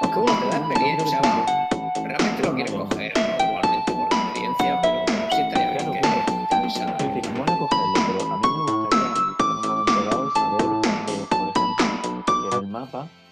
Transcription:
Already playing: synth bell A5
0.03 analog synth bass A1, kick, closed hi-hat
0.27 analog synth bass A1, synth bell B5, snare, closed hi-hat
0.52 analog synth bass A1, closed hi-hat
0.75 analog synth bass A1, synth bell A5, kick, closed hi-hat
0.99 analog synth bass A1, closed hi-hat
1.23 analog synth bass B1, synth bell A5, snare, closed hi-hat
1.47 analog synth bass G1, synth bell F#5, closed hi-hat
1.71 analog synth bass A1, kick, closed hi-hat
1.95 analog synth bass A1, closed hi-hat
2.19 analog synth bass A1, snare, closed hi-hat
2.43 analog synth bass A1, kick, closed hi-hat
2.67 analog synth bass A1, closed hi-hat
2.91 analog synth bass A1, kick, closed hi-hat
3.15 analog synth bass B1, synth bell E5, snare, closed hi-hat
3.39 analog synth bass A1, synth bell G5, closed hi-hat
3.63 analog synth bass B1, synth bell A5, kick, closed hi-hat
3.87 analog synth bass B1, kick, closed hi-hat
4.11 analog synth bass B1, synth bell B5, snare, closed hi-hat
4.35 analog synth bass B1, closed hi-hat
4.59 analog synth bass B1, synth bell F#5, kick, closed hi-hat
4.83 analog synth bass B1, synth bell E5, closed hi-hat
5.07 analog synth bass C#2, snare, closed hi-hat
5.31 analog synth bass A1, synth bell F#5, closed hi-hat
5.55 analog synth bass B1, synth bell G5, kick, closed hi-hat
5.79 analog synth bass B1, closed hi-hat
6.03 analog synth bass B1, synth bell A5, snare, closed hi-hat
6.27 analog synth bass B1, kick, closed hi-hat
6.51 analog synth bass B1, synth bell G5, closed hi-hat, high tom
6.63 high tom
6.75 analog synth bass B1, closed hi-hat
6.87 mid tom
6.99 analog synth bass C#2, closed hi-hat, mid tom
7.23 analog synth bass G1, closed hi-hat, floor tom
7.35 floor tom
7.47 analog synth bass A1, synth bell A5, kick, closed hi-hat
7.71 analog synth bass A1, synth bell B5, kick, closed hi-hat
7.95 analog synth bass A1, snare, closed hi-hat
8.19 analog synth bass A1, closed hi-hat
8.43 analog synth bass A1, synth bell C#6, kick, closed hi-hat
8.68 analog synth bass A2, closed hi-hat
8.91 analog synth bass A1, synth bell E6, snare, closed hi-hat
9.15 analog synth bass G1, closed hi-hat
9.39 analog synth bass A1, synth bell D6, kick, closed hi-hat
9.63 analog synth bass A1, closed hi-hat
9.87 analog synth bass A1, synth bell D6, snare, closed hi-hat
10.11 analog synth bass A1, kick, closed hi-hat
10.35 analog synth bass A1, synth bell A5, closed hi-hat
10.59 analog synth bass A2, kick, closed hi-hat
10.83 analog synth bass A1, snare, closed hi-hat
11.08 analog synth bass A1, open hi-hat
11.31 analog synth bass B1, synth bell A5, kick, closed hi-hat
11.55 analog synth bass B1, synth bell B5, kick, closed hi-hat
11.79 analog synth bass B1, snare, clap, closed hi-hat
12.04 analog synth bass B1, closed hi-hat
12.27 analog synth bass B1, synth bell D6, kick, closed hi-hat
12.52 analog synth bass B2, closed hi-hat

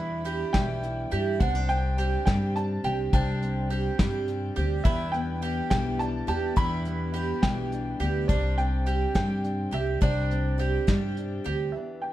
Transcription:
Already playing: twelve-string acoustic guitar E2 B2 E3 G3 D4 E4, upright bass E2, steel-string acoustic guitar E2 E3 D4 E4 G4, mandolin E4, upright piano B5
0.24 twelve-string acoustic guitar E3 G3 D4 E4, mandolin G4, closed hi-hat
0.53 upright bass B1, twelve-string acoustic guitar E2 B2 E3 G3 D4 E4, steel-string acoustic guitar E3, upright piano G5, kick, snare, closed hi-hat
0.83 steel-string acoustic guitar E4, closed hi-hat
1.11 upright bass G2, twelve-string acoustic guitar E3 G3 D4 E4, steel-string acoustic guitar D4, mandolin G4, closed hi-hat
1.40 upright bass C2, twelve-string acoustic guitar C3 G3 C4 D4 G4, steel-string acoustic guitar C3 B3, mandolin D4, upright piano F#5, kick, closed hi-hat
1.55 steel-string acoustic guitar D4
1.69 steel-string acoustic guitar C4, upright piano G5, closed hi-hat
1.98 twelve-string acoustic guitar G3 C4 D4 G4, mandolin G4, closed hi-hat
2.26 upright bass G2, twelve-string acoustic guitar C3 G3 C4 D4 G4, steel-string acoustic guitar G3, upright piano G5, kick, snare, closed hi-hat
2.56 steel-string acoustic guitar D4, upright piano A5, closed hi-hat
2.84 upright bass C2, steel-string acoustic guitar C4, twelve-string acoustic guitar C4 D4 G4, mandolin G4, upright piano G5, closed hi-hat
3.13 upright bass C2, steel-string acoustic guitar C3 D4, twelve-string acoustic guitar C3 G3 C4 D4 G4, mandolin D4, upright piano G5, kick, closed hi-hat
3.42 steel-string acoustic guitar C4, closed hi-hat
3.70 twelve-string acoustic guitar G3 C4 D4 G4, mandolin G4, closed hi-hat
3.98 upright bass G2, twelve-string acoustic guitar C3 G3 C4 D4 G4, steel-string acoustic guitar G3, kick, snare, closed hi-hat
4.28 steel-string acoustic guitar D4, closed hi-hat
4.56 upright bass D2, steel-string acoustic guitar C4, twelve-string acoustic guitar C4 D4 G4, mandolin G4, closed hi-hat
4.84 twelve-string acoustic guitar E2 B2 E3 G3 D4 G4, steel-string acoustic guitar E2 D4, upright bass E2, mandolin E4, upright piano E5, kick, closed hi-hat
5.12 steel-string acoustic guitar B3, upright piano G5, closed hi-hat
5.42 twelve-string acoustic guitar E3 G3 D4 G4, mandolin G4, closed hi-hat
5.70 upright bass B1, twelve-string acoustic guitar E2 B2 E3 G3 D4 G4, steel-string acoustic guitar E3, upright piano G5, kick, snare, closed hi-hat
5.99 steel-string acoustic guitar D4, upright piano A5, closed hi-hat
6.27 upright bass E2, twelve-string acoustic guitar E3 G3 D4 G4, steel-string acoustic guitar B3, mandolin G4, upright piano A5, closed hi-hat
6.56 twelve-string acoustic guitar E2 B2 E3 G3 D4 G4, upright bass E2, steel-string acoustic guitar E2 D4, mandolin E4, upright piano B5, kick, closed hi-hat
6.85 steel-string acoustic guitar B3, closed hi-hat
7.14 twelve-string acoustic guitar E3 G3 D4 G4, mandolin G4, closed hi-hat
7.42 upright bass B1, twelve-string acoustic guitar E2 B2 E3 G3 D4 G4, steel-string acoustic guitar E3, upright piano G5, kick, snare, closed hi-hat
7.72 steel-string acoustic guitar D4, closed hi-hat
8.00 upright bass D2, twelve-string acoustic guitar E3 G3 D4 G4, steel-string acoustic guitar B3, mandolin G4, closed hi-hat
8.28 upright bass C2, twelve-string acoustic guitar C3 G3 C4 D4 G4, steel-string acoustic guitar C3 D4, mandolin D4, upright piano D5, kick, closed hi-hat
8.58 steel-string acoustic guitar C4, upright piano G5, closed hi-hat
8.86 twelve-string acoustic guitar G3 C4 D4 G4, mandolin G4, closed hi-hat
9.15 upright bass G2, twelve-string acoustic guitar C3 G3 C4 D4 G4, steel-string acoustic guitar G3, upright piano G5, kick, snare, closed hi-hat
9.44 steel-string acoustic guitar D4, closed hi-hat
9.71 upright bass C2, steel-string acoustic guitar C4, twelve-string acoustic guitar C4 D4 G4, mandolin G4, upright piano E5, closed hi-hat
10.01 upright bass C2, twelve-string acoustic guitar C3 G3 C4 D4 G4, steel-string acoustic guitar C3 D4, mandolin D4, upright piano D5, kick, closed hi-hat
10.31 steel-string acoustic guitar C4, closed hi-hat
10.58 twelve-string acoustic guitar G3 C4 D4 G4, mandolin G4, closed hi-hat
10.87 upright bass G2, twelve-string acoustic guitar C3 G3 C4 D4 G4, steel-string acoustic guitar G3, kick, snare, closed hi-hat
11.17 steel-string acoustic guitar D4, closed hi-hat
11.44 upright bass D2, steel-string acoustic guitar C4, twelve-string acoustic guitar C4 D4 G4, mandolin G4, closed hi-hat
11.72 steel-string acoustic guitar E2 E3 B3, upright piano E5
11.76 steel-string acoustic guitar D4 G4
12.02 steel-string acoustic guitar G4, upright piano G5

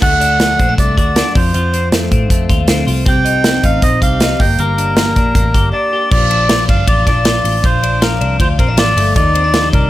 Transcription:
0.02 picked electric bass D2, clean electric guitar A3 F#4, melodica F#5, kick, crash
0.21 clean electric guitar D4, closed hi-hat
0.40 clean electric guitar A3, snare, closed hi-hat
0.59 picked electric bass A#1, clean electric guitar C4, kick, closed hi-hat
0.69 clean electric guitar D4
0.78 picked electric bass C2, clean electric guitar A3, melodica D5, kick, closed hi-hat
0.97 picked electric bass D2, clean electric guitar F#4, melodica D5, kick, closed hi-hat
1.16 clean electric guitar D4, snare, closed hi-hat
1.35 picked electric bass F2, clean electric guitar F3, melodica C5, kick, open hi-hat
1.54 picked electric bass F2, clean electric guitar F3 F4, closed hi-hat
1.73 clean electric guitar C4, closed hi-hat
1.92 clean electric guitar A3, snare, closed hi-hat
2.11 picked electric bass A2, clean electric guitar C4, kick, closed hi-hat
2.30 picked electric bass F2, clean electric guitar A3, kick, closed hi-hat
2.49 picked electric bass D#2, clean electric guitar F4, kick, closed hi-hat
2.68 picked electric bass D2, clean electric guitar C4, snare, closed hi-hat
2.87 picked electric bass C2, clean electric guitar F4, open hi-hat
3.06 picked electric bass C2, clean electric guitar C4 G4, melodica G5, kick, closed hi-hat
3.25 clean electric guitar D#4, closed hi-hat
3.44 clean electric guitar C4, snare, closed hi-hat
3.63 picked electric bass A1, clean electric guitar D#4, melodica F5, kick, closed hi-hat
3.82 picked electric bass A#1, clean electric guitar C4, melodica D#5, kick, closed hi-hat
4.02 picked electric bass C2, clean electric guitar G4, melodica F5, kick, closed hi-hat
4.20 clean electric guitar D#4, snare, closed hi-hat
4.40 picked electric bass G1, clean electric guitar A#3, melodica G5, kick, open hi-hat
4.58 picked electric bass G1, clean electric guitar A#3 G4, melodica A#4, closed hi-hat
4.78 clean electric guitar D4, closed hi-hat
4.97 clean electric guitar A#3, snare, closed hi-hat
5.16 picked electric bass A#1, clean electric guitar D4, kick, closed hi-hat
5.35 picked electric bass A1, clean electric guitar A#3, kick, closed hi-hat
5.54 picked electric bass G1, clean electric guitar G4, kick, closed hi-hat
5.72 clean electric guitar D4, melodica D5
5.93 clean electric guitar G4
6.11 picked electric bass A#1, clean electric guitar F3, melodica D5, kick, crash
6.30 clean electric guitar D4, ride
6.49 clean electric guitar F4, snare, ride
6.69 picked electric bass G1, clean electric guitar D4, melodica F5, kick, ride
6.87 picked electric bass A1, clean electric guitar F4, melodica D5, kick, ride
7.06 picked electric bass A#1, clean electric guitar D4, melodica D5, kick, snare, ride
7.25 clean electric guitar F4, snare, ride
7.44 picked electric bass A1, open hi-hat, ride
7.64 picked electric bass A#1, clean electric guitar F3, melodica C5, kick, hi-hat pedal, ride
7.83 clean electric guitar D4, ride
8.02 clean electric guitar F4, melodica A#4, snare, ride
8.21 picked electric bass C2, clean electric guitar D4, ride
8.40 picked electric bass D2, clean electric guitar F4, melodica C5, kick, ride
8.59 picked electric bass A#1, clean electric guitar C4, melodica A#4, kick, ride
8.68 clean electric guitar D4
8.77 picked electric bass A1, clean electric guitar F4, melodica D5, snare, ride
8.96 picked electric bass G1, clean electric guitar A3, open hi-hat, ride
9.16 picked electric bass D#2, clean electric guitar D#3, melodica D5, kick, hi-hat pedal, ride
9.34 clean electric guitar C4, ride
9.44 clean electric guitar D4
9.53 clean electric guitar F4, snare, ride
9.64 clean electric guitar G4
9.73 picked electric bass C2, clean electric guitar D4, melodica A#4, kick, ride

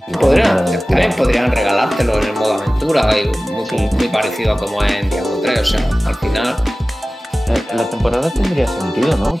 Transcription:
Already playing: violin section A5
0.14 finger snap, closed hi-hat
0.22 synth bell A4 F#5, kick, open hi-hat
0.36 detuned saw bass C2, closed hi-hat
0.45 snare
0.58 synth bell D5 F5, closed hi-hat
0.67 fm electric piano C4 F4 A4 A#4, open hi-hat
0.80 closed hi-hat
0.89 detuned saw bass G1, kick
1.03 closed hi-hat
1.11 open hi-hat
1.25 detuned saw bass G1, closed hi-hat
1.34 snare
1.47 kick
1.56 fm electric piano C4 F4 A4 A#4, open hi-hat
1.69 fm electric piano D4 F#4 G4 A4, closed hi-hat
1.91 synth bell E5 C#6, finger snap, snare, closed hi-hat
2.00 finger snap, kick, open hi-hat
2.14 detuned saw bass E1, fm electric piano D4 F#4 G4 A4, closed hi-hat
2.22 snare
2.36 fm electric piano D4 F#4 G4 A4, synth bell F#5 A5, closed hi-hat
2.45 fm electric piano D4 F#4 G4 A4, open hi-hat
2.58 closed hi-hat
2.67 detuned saw bass A1, synth bell A5 C6, kick
2.80 closed hi-hat
2.89 open hi-hat
3.03 detuned saw bass A1, closed hi-hat
3.11 synth bell A5 C6, snare
3.25 kick
3.34 finger snap, open hi-hat
3.47 synth bell C5 A5, closed hi-hat
3.69 finger snap, closed hi-hat
3.78 synth bell E5 G5, kick, open hi-hat
3.91 detuned saw bass C2, closed hi-hat
4.00 snare
4.14 synth bell A#4 G5, closed hi-hat
4.22 fm electric piano C4 F4 A4 A#4, open hi-hat
4.36 closed hi-hat
4.45 detuned saw bass G1, kick
4.58 closed hi-hat
4.67 open hi-hat
4.80 detuned saw bass G1, closed hi-hat
4.89 snare
5.02 kick
5.11 fm electric piano C4 F4 A4 A#4, open hi-hat
5.25 fm electric piano D4 F#4 G4 A4, closed hi-hat
5.47 synth bell G5 E6, finger snap, snare, closed hi-hat
5.56 finger snap, kick, open hi-hat
5.69 detuned saw bass E1, closed hi-hat
5.78 snare
5.91 detuned saw bass B1, synth bell D6 F#6, kick, closed hi-hat
6.00 detuned saw bass A1, open hi-hat
6.14 closed hi-hat
6.22 detuned saw bass A1, fm electric piano C4 D4 G4 B4, synth bell G5 B5, violin section A5, kick
6.36 closed hi-hat
6.45 open hi-hat
6.58 detuned saw bass A1, closed hi-hat
6.67 synth bell G5 B5, snare
6.80 kick
6.89 finger snap, open hi-hat
7.03 synth bell E5 G5, closed hi-hat
7.25 finger snap, closed hi-hat
7.34 synth bell A4 F#5, kick, open hi-hat
7.47 detuned saw bass C2, closed hi-hat
7.56 snare
7.69 synth bell D5 F5, closed hi-hat
7.78 fm electric piano C4 F4 A4 A#4, open hi-hat
7.91 closed hi-hat
8.00 detuned saw bass G1, kick
8.14 closed hi-hat
8.23 open hi-hat
8.36 detuned saw bass G1, closed hi-hat
8.45 snare
8.58 kick
8.67 fm electric piano C4 F4 A4 A#4, open hi-hat
8.80 fm electric piano D4 F#4 G4 A4, closed hi-hat
9.02 synth bell E5 C#6, finger snap, snare, closed hi-hat
9.11 finger snap, kick, open hi-hat
9.25 detuned saw bass E1, fm electric piano D4 F#4 G4 A4, closed hi-hat

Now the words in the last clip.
Podrían, podrían regalártelo en el modo aventura, muy, muy parecido a como es en Diablo 3. O sea, al final. Eh, la temporada tendría sentido, ¿no?